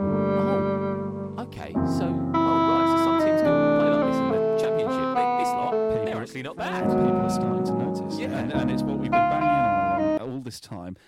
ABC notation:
X:1
M:4/4
L:1/16
Q:"Swing" 1/4=71
K:Ablyd
V:1 name="Tenor saxophone"
G,6 z4 =E4 _E2 | D2 C2 =A,2 C2 =B,2 A,2 z2 ^F,2- | ^F,6 z4 =F2 F2 E2 |]
V:2 name="Grand piano"
z16 | z16 | z4 _D2 E3 z6 z |]
V:3 name="Grand piano" clef=bass
[G,,D,F,=A,B,]8 [^F,,^C,=E,^A,^B,]8 | [C,=E,=A,]16 | [A,,E,_G,B,_C]8 [_D,,_D,F,CE]8 |]